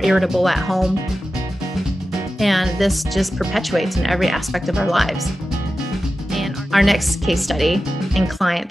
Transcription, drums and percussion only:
0.02 snare medium
0.02 closed hi-hat soft
0.02 high conga medium
0.02 shekere medium
0.17 closed hi-hat soft
0.17 shekere soft
0.30 closed hi-hat medium
0.30 high conga soft
0.30 shekere medium
0.44 snare soft
0.44 closed hi-hat soft
0.44 shekere soft
0.55 kick medium
0.55 snare soft
0.55 closed hi-hat soft
0.55 shekere medium
0.71 closed hi-hat soft
0.71 shekere soft
0.82 kick medium
0.82 closed hi-hat medium
0.82 shekere medium
0.97 closed hi-hat soft
0.97 shekere soft
1.08 kick medium
1.08 snare medium
1.08 closed hi-hat soft
1.08 high conga medium
1.08 shekere medium
1.23 low conga medium
1.23 shekere soft
1.34 closed hi-hat medium
1.34 high conga medium
1.34 shekere medium
1.49 snare soft
1.49 closed hi-hat soft
1.49 high conga medium
1.49 shekere soft
1.60 snare soft
1.60 open hi-hat medium
1.60 shekere medium
1.75 snare medium
1.75 shekere soft
1.86 kick medium
1.86 closed hi-hat medium
1.86 high conga soft
1.86 low conga medium
1.86 shekere medium
2.00 closed hi-hat soft
2.00 high conga medium
2.00 shekere soft
2.12 snare medium
2.12 closed hi-hat soft
2.12 high conga medium
2.12 shekere medium
2.27 closed hi-hat soft
2.27 shekere soft
2.38 closed hi-hat medium
2.38 high conga soft
2.38 shekere medium
2.53 closed hi-hat soft
2.53 shekere soft
2.64 kick medium
2.64 open hi-hat medium
2.64 shekere medium
2.79 closed hi-hat soft
2.79 low conga medium
2.79 shekere soft
2.90 kick medium
2.90 closed hi-hat medium
2.90 shekere medium
3.05 kick medium
3.05 shekere soft
3.16 kick medium
3.16 snare medium
3.16 closed hi-hat soft
3.16 high conga medium
3.16 shekere medium
3.31 closed hi-hat soft
3.31 low conga medium
3.31 shekere soft
3.42 closed hi-hat medium
3.42 high conga medium
3.42 shekere medium
3.58 closed hi-hat soft
3.58 high conga medium
3.58 shekere soft
3.69 snare soft
3.69 closed hi-hat soft
3.69 shekere medium
3.84 snare medium
3.84 shekere soft
3.94 kick medium
3.94 closed hi-hat medium
3.94 shekere medium
3.99 high conga soft
3.99 low conga medium
4.10 closed hi-hat soft
4.10 high conga medium
4.10 shekere soft
4.21 snare medium
4.21 closed hi-hat soft
4.21 high conga medium
4.21 shekere medium
4.36 snare soft
4.36 closed hi-hat soft
4.36 shekere soft
4.47 closed hi-hat medium
4.47 high conga soft
4.47 shekere medium
4.62 snare soft
4.62 closed hi-hat soft
4.62 shekere soft
4.73 kick medium
4.73 closed hi-hat soft
4.73 shekere medium
4.88 closed hi-hat soft
4.88 shekere soft
4.99 kick medium
4.99 closed hi-hat medium
4.99 shekere medium
5.14 closed hi-hat soft
5.14 shekere soft
5.25 kick medium
5.25 snare medium
5.25 closed hi-hat soft
5.25 high conga medium
5.25 shekere medium
5.41 low conga medium
5.41 shekere soft
5.51 closed hi-hat medium
5.51 high conga medium
5.51 shekere medium
5.66 closed hi-hat soft
5.66 high conga medium
5.66 shekere soft
5.77 open hi-hat medium
5.77 shekere medium
5.92 snare medium
5.92 shekere soft
6.03 kick medium
6.03 closed hi-hat medium
6.03 high conga soft
6.03 low conga medium
6.03 shekere medium
6.18 closed hi-hat soft
6.18 high conga medium
6.18 shekere soft
6.29 snare medium
6.29 closed hi-hat soft
6.29 high conga medium
6.29 shekere medium
6.43 closed hi-hat soft
6.43 shekere soft
6.55 closed hi-hat medium
6.55 high conga soft
6.55 shekere medium
6.70 snare soft
6.70 closed hi-hat soft
6.70 shekere soft
6.81 kick medium
6.81 open hi-hat medium
6.81 shekere medium
6.96 snare soft
6.96 closed hi-hat soft
6.96 low conga medium
6.96 shekere soft
7.07 kick medium
7.07 closed hi-hat medium
7.07 shekere medium
7.22 kick medium
7.22 shekere soft
7.33 kick medium
7.33 snare medium
7.33 closed hi-hat soft
7.33 high conga medium
7.33 shekere medium
7.48 closed hi-hat soft
7.48 low conga medium
7.48 shekere soft
7.59 closed hi-hat medium
7.59 high conga medium
7.59 shekere medium
7.74 snare soft
7.74 closed hi-hat soft
7.74 shekere soft
7.85 closed hi-hat soft
7.85 shekere medium
8.00 snare medium
8.00 shekere soft
8.11 kick medium
8.11 closed hi-hat medium
8.11 high conga soft
8.11 low conga medium
8.11 shekere medium
8.26 closed hi-hat soft
8.26 high conga medium
8.26 shekere soft

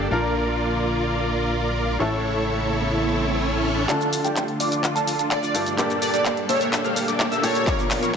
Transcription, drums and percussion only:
3.89 clap soft
3.89 closed hi-hat medium
3.89 shaker soft
4.01 closed hi-hat soft
4.01 shaker soft
4.13 open hi-hat loud
4.13 shaker medium
4.25 closed hi-hat medium
4.25 shaker soft
4.36 clap soft
4.36 closed hi-hat medium
4.36 shaker soft
4.48 closed hi-hat soft
4.60 open hi-hat loud
4.60 shaker medium
4.72 closed hi-hat medium
4.72 shaker soft
4.84 clap medium
4.84 closed hi-hat medium
4.84 shaker soft
4.96 closed hi-hat soft
4.96 shaker soft
5.07 open hi-hat loud
5.07 shaker medium
5.19 closed hi-hat medium
5.19 shaker soft
5.31 clap medium
5.31 closed hi-hat medium
5.31 shaker soft
5.43 closed hi-hat soft
5.43 shaker soft
5.55 open hi-hat loud
5.55 shaker medium
5.66 closed hi-hat medium
5.66 shaker soft
5.78 clap medium
5.78 closed hi-hat medium
5.78 shaker soft
5.90 closed hi-hat soft
5.90 shaker soft
6.02 open hi-hat loud
6.02 shaker medium
6.14 closed hi-hat medium
6.14 shaker soft
6.25 clap medium
6.25 closed hi-hat medium
6.25 shaker soft
6.37 closed hi-hat soft
6.49 open hi-hat loud
6.49 shaker medium
6.61 closed hi-hat medium
6.61 shaker soft
6.73 clap medium
6.73 closed hi-hat medium
6.73 shaker soft
6.85 closed hi-hat soft
6.85 shaker soft
6.96 open hi-hat loud
6.96 shaker medium
7.08 closed hi-hat medium
7.08 shaker soft
7.20 clap medium
7.20 closed hi-hat medium
7.20 shaker soft
7.32 closed hi-hat soft
7.32 shaker soft
7.44 open hi-hat loud
7.44 shaker medium
7.55 closed hi-hat medium
7.55 shaker soft
7.67 kick loud
7.67 clap medium
7.67 closed hi-hat soft
7.67 shaker soft
7.79 closed hi-hat soft
7.79 shaker soft
7.91 clap medium
7.91 open hi-hat loud
7.91 shaker medium
8.03 closed hi-hat medium
8.03 shaker soft

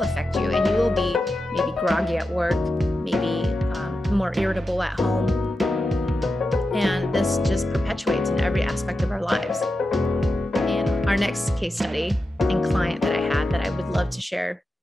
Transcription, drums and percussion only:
0.03 closed hi-hat loud
0.34 closed hi-hat medium
0.65 snare loud
0.65 closed hi-hat loud
0.96 snare soft
0.96 closed hi-hat medium
1.27 closed hi-hat loud
1.57 closed hi-hat medium
1.87 snare loud
1.87 closed hi-hat medium
2.20 closed hi-hat medium
2.51 kick loud
2.51 closed hi-hat loud
2.80 kick medium
2.80 closed hi-hat medium
3.12 snare loud
3.12 closed hi-hat loud
3.44 kick medium
3.44 closed hi-hat medium
3.61 kick medium
3.74 closed hi-hat loud
4.04 kick medium
4.04 closed hi-hat medium
4.34 snare loud
4.34 closed hi-hat medium
4.55 snare soft
4.67 closed hi-hat medium
4.98 closed hi-hat medium
5.28 kick medium
5.28 closed hi-hat medium
5.60 snare loud
5.60 closed hi-hat loud
5.91 kick medium
5.91 closed hi-hat medium
6.08 kick medium
6.22 closed hi-hat loud
6.51 kick medium
6.51 closed hi-hat medium
6.81 snare loud
6.81 closed hi-hat medium
7.14 closed hi-hat medium
7.45 kick loud
7.45 closed hi-hat medium
7.75 kick medium
7.75 closed hi-hat medium
8.07 snare loud
8.07 closed hi-hat medium
8.38 kick medium
8.38 closed hi-hat medium
8.55 kick medium
8.69 closed hi-hat loud
8.99 kick medium
8.99 closed hi-hat medium
9.29 snare loud
9.29 closed hi-hat medium
9.49 snare soft
9.62 closed hi-hat medium
9.93 closed hi-hat medium
10.23 kick loud
10.23 closed hi-hat medium
10.55 snare loud
10.55 closed hi-hat loud
10.86 kick medium
10.86 snare soft
10.86 closed hi-hat medium
11.03 kick medium
11.17 closed hi-hat loud
11.47 kick medium
11.47 closed hi-hat medium
11.77 snare loud
11.77 closed hi-hat medium
12.10 kick medium
12.10 closed hi-hat medium
12.41 kick loud
12.41 closed hi-hat medium
12.71 kick loud
12.71 closed hi-hat medium
13.02 snare loud
13.02 closed hi-hat medium
13.34 kick medium
13.34 closed hi-hat medium
13.51 kick medium
13.65 closed hi-hat loud
13.94 kick medium
13.94 closed hi-hat medium

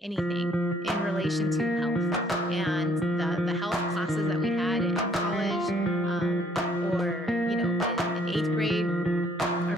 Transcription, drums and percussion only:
0.89 clap loud
2.13 clap soft
2.31 clap loud
3.73 clap loud
4.97 clap soft
5.15 clap loud
6.57 clap loud
7.81 clap soft
7.99 clap loud
9.41 clap loud

